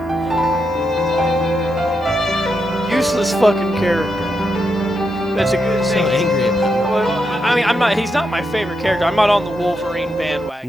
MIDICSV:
0, 0, Header, 1, 3, 480
1, 0, Start_track
1, 0, Key_signature, 0, "minor"
1, 0, Tempo, 870827
1, 1121, Time_signature, 4, 2, 24, 8
1, 1600, Tempo, 832178
1, 4480, Tempo, 946372
1, 5798, End_track
2, 0, Start_track
2, 0, Title_t, "Violin"
2, 0, Program_c, 0, 40
2, 162, Note_on_c, 0, 72, 74
2, 1099, Note_off_c, 0, 72, 0
2, 1120, Note_on_c, 0, 74, 88
2, 1354, Note_on_c, 0, 71, 73
2, 1362, Note_off_c, 0, 74, 0
2, 1600, Note_on_c, 0, 69, 66
2, 1608, Note_off_c, 0, 71, 0
2, 1843, Note_on_c, 0, 67, 70
2, 1851, Note_off_c, 0, 69, 0
2, 2077, Note_on_c, 0, 71, 69
2, 2086, Note_off_c, 0, 67, 0
2, 2552, Note_on_c, 0, 69, 64
2, 2560, Note_off_c, 0, 71, 0
2, 2787, Note_on_c, 0, 67, 68
2, 2795, Note_off_c, 0, 69, 0
2, 3018, Note_off_c, 0, 67, 0
2, 3021, Note_on_c, 0, 72, 89
2, 3958, Note_off_c, 0, 72, 0
2, 3976, Note_on_c, 0, 71, 60
2, 4218, Note_off_c, 0, 71, 0
2, 4224, Note_on_c, 0, 69, 50
2, 4465, Note_on_c, 0, 68, 46
2, 4474, Note_off_c, 0, 69, 0
2, 4691, Note_off_c, 0, 68, 0
2, 4694, Note_on_c, 0, 71, 46
2, 4935, Note_on_c, 0, 72, 51
2, 4942, Note_off_c, 0, 71, 0
2, 5798, Note_off_c, 0, 72, 0
2, 5798, End_track
3, 0, Start_track
3, 0, Title_t, "Grand piano"
3, 0, Program_c, 1, 0
3, 0, Control_c, 1, 64, 127
3, 0, Note_on_c, 1, 33, 59
3, 0, Note_on_c, 1, 40, 52
3, 0, Note_on_c, 1, 50, 44
3, 0, Note_on_c, 1, 52, 49
3, 0, Note_on_c, 1, 64, 61
3, 0, Note_on_c, 1, 76, 89
3, 52, Note_on_c, 1, 79, 75
3, 53, Note_off_c, 1, 52, 0
3, 53, Note_on_c, 1, 52, 45
3, 115, Note_off_c, 1, 64, 0
3, 144, Note_off_c, 1, 33, 0
3, 166, Note_off_c, 1, 79, 0
3, 167, Note_on_c, 1, 81, 94
3, 172, Note_off_c, 1, 40, 0
3, 172, Note_on_c, 1, 40, 45
3, 202, Note_off_c, 1, 81, 0
3, 207, Note_on_c, 1, 83, 78
3, 239, Note_off_c, 1, 52, 0
3, 239, Note_on_c, 1, 81, 90
3, 241, Note_off_c, 1, 83, 0
3, 293, Note_on_c, 1, 52, 49
3, 357, Note_off_c, 1, 40, 0
3, 414, Note_off_c, 1, 50, 0
3, 414, Note_on_c, 1, 50, 46
3, 477, Note_off_c, 1, 52, 0
3, 526, Note_off_c, 1, 50, 0
3, 536, Note_on_c, 1, 52, 54
3, 638, Note_off_c, 1, 81, 0
3, 650, Note_on_c, 1, 79, 90
3, 654, Note_on_c, 1, 40, 54
3, 717, Note_off_c, 1, 52, 0
3, 774, Note_on_c, 1, 52, 52
3, 838, Note_off_c, 1, 40, 0
3, 897, Note_on_c, 1, 64, 49
3, 959, Note_off_c, 1, 52, 0
3, 965, Note_off_c, 1, 79, 0
3, 977, Note_on_c, 1, 77, 77
3, 1019, Note_on_c, 1, 52, 47
3, 1082, Note_off_c, 1, 64, 0
3, 1130, Note_off_c, 1, 77, 0
3, 1131, Note_off_c, 1, 52, 0
3, 1131, Control_c, 1, 64, 0
3, 1132, Note_off_c, 1, 76, 0
3, 1132, Note_on_c, 1, 76, 91
3, 1138, Note_on_c, 1, 33, 57
3, 1226, Control_c, 1, 64, 127
3, 1254, Note_on_c, 1, 55, 50
3, 1379, Note_on_c, 1, 53, 44
3, 1440, Note_off_c, 1, 55, 0
3, 1490, Note_off_c, 1, 53, 0
3, 1499, Note_on_c, 1, 55, 49
3, 1606, Note_off_c, 1, 76, 0
3, 1609, Note_on_c, 1, 74, 85
3, 1612, Note_on_c, 1, 43, 53
3, 1683, Note_off_c, 1, 55, 0
3, 1737, Note_on_c, 1, 55, 54
3, 1801, Note_off_c, 1, 43, 0
3, 1852, Note_on_c, 1, 67, 62
3, 1923, Note_off_c, 1, 55, 0
3, 1976, Note_on_c, 1, 55, 51
3, 2041, Note_off_c, 1, 67, 0
3, 2071, Note_off_c, 1, 33, 0
3, 2097, Note_on_c, 1, 33, 53
3, 2163, Note_off_c, 1, 55, 0
3, 2220, Note_on_c, 1, 43, 50
3, 2335, Note_on_c, 1, 41, 46
3, 2405, Note_off_c, 1, 43, 0
3, 2450, Note_off_c, 1, 41, 0
3, 2458, Note_on_c, 1, 55, 56
3, 2577, Note_on_c, 1, 43, 51
3, 2642, Note_off_c, 1, 55, 0
3, 2693, Note_on_c, 1, 55, 51
3, 2760, Note_off_c, 1, 43, 0
3, 2812, Note_on_c, 1, 67, 53
3, 2877, Note_off_c, 1, 55, 0
3, 2924, Note_on_c, 1, 55, 46
3, 2995, Note_off_c, 1, 67, 0
3, 3020, Note_off_c, 1, 33, 0
3, 3032, Note_on_c, 1, 76, 91
3, 3035, Note_on_c, 1, 36, 59
3, 3039, Note_off_c, 1, 55, 0
3, 3041, Note_off_c, 1, 74, 0
3, 3045, Control_c, 1, 64, 0
3, 3141, Control_c, 1, 64, 127
3, 3156, Note_on_c, 1, 55, 51
3, 3272, Note_on_c, 1, 53, 38
3, 3343, Note_off_c, 1, 55, 0
3, 3388, Note_on_c, 1, 55, 44
3, 3389, Note_off_c, 1, 53, 0
3, 3501, Note_on_c, 1, 43, 46
3, 3578, Note_off_c, 1, 55, 0
3, 3630, Note_on_c, 1, 55, 46
3, 3695, Note_off_c, 1, 43, 0
3, 3744, Note_off_c, 1, 76, 0
3, 3746, Note_on_c, 1, 79, 90
3, 3750, Note_on_c, 1, 67, 50
3, 3819, Note_off_c, 1, 55, 0
3, 3866, Note_off_c, 1, 79, 0
3, 3873, Note_on_c, 1, 81, 69
3, 3875, Note_on_c, 1, 55, 39
3, 3939, Note_off_c, 1, 67, 0
3, 3961, Note_off_c, 1, 36, 0
3, 3989, Note_off_c, 1, 81, 0
3, 3990, Note_off_c, 1, 55, 0
3, 3994, Note_on_c, 1, 83, 85
3, 3995, Control_c, 1, 64, 0
3, 4000, Note_on_c, 1, 38, 53
3, 4100, Control_c, 1, 64, 127
3, 4124, Note_on_c, 1, 53, 40
3, 4247, Note_on_c, 1, 52, 36
3, 4311, Note_off_c, 1, 53, 0
3, 4361, Note_off_c, 1, 52, 0
3, 4372, Note_on_c, 1, 53, 40
3, 4471, Note_off_c, 1, 38, 0
3, 4488, Note_off_c, 1, 53, 0
3, 4488, Control_c, 1, 64, 0
3, 4493, Note_on_c, 1, 40, 50
3, 4581, Control_c, 1, 64, 127
3, 4605, Note_on_c, 1, 52, 36
3, 4727, Note_on_c, 1, 50, 27
3, 4787, Note_off_c, 1, 52, 0
3, 4838, Note_off_c, 1, 50, 0
3, 4845, Note_on_c, 1, 52, 31
3, 4944, Note_off_c, 1, 40, 0
3, 4955, Note_off_c, 1, 83, 0
3, 4957, Note_on_c, 1, 81, 54
3, 4959, Note_off_c, 1, 52, 0
3, 4960, Control_c, 1, 64, 0
3, 4962, Note_on_c, 1, 33, 39
3, 5041, Control_c, 1, 64, 127
3, 5092, Note_on_c, 1, 52, 33
3, 5211, Note_on_c, 1, 50, 26
3, 5277, Note_off_c, 1, 52, 0
3, 5324, Note_off_c, 1, 50, 0
3, 5328, Note_on_c, 1, 52, 29
3, 5458, Note_on_c, 1, 40, 29
3, 5515, Note_off_c, 1, 52, 0
3, 5577, Note_on_c, 1, 52, 29
3, 5641, Note_off_c, 1, 40, 0
3, 5695, Note_on_c, 1, 69, 37
3, 5761, Note_off_c, 1, 52, 0
3, 5798, Note_off_c, 1, 33, 0
3, 5798, Note_off_c, 1, 69, 0
3, 5798, Note_off_c, 1, 81, 0
3, 5798, End_track
0, 0, End_of_file